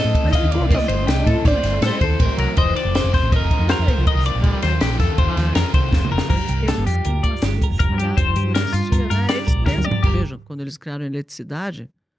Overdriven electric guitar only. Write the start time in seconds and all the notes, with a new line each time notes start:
Already playing: A2 E3 A3 C4 E4
0.33 A2 E3 A3 C4 E4
0.52 A3 C4 E4
0.70 A2 E3 A3 C4 E4
0.90 A3 C4 E4
1.07 A2 E3 A3 C4 E4
1.26 A3 C4 E4
1.63 A3 C4 E4
1.81 E3 A3 C4 E4
2.19 A2 E3 A3 C4 E4
2.39 A3 C4 E4
2.58 F2 C3 D#3 A3 C4 F4
2.76 D#3 A3 C4 F4
2.96 F2 C3 D#3 A3 C4 F4
3.14 D#3 A3 C4 F4
3.51 D#3 A3 C4 F4
3.69 D#3 A3 C4 F4
4.07 F2 C3 D#3 A3 C4 F4
4.26 D#3 A3 C4 F4
4.44 F2 C3 D#3 A3 C4 F4
4.63 D#3 A3 C4 F4
4.81 F2 C3 D#3 A3 C4 F4
5.00 D#3 A3 C4 F4
5.36 D#3 A3 C4 F4
5.56 D#3 A3 C4 F4
5.93 F2 C3 D#3 A3 C4 F4
6.11 D#3 A3 C4 F4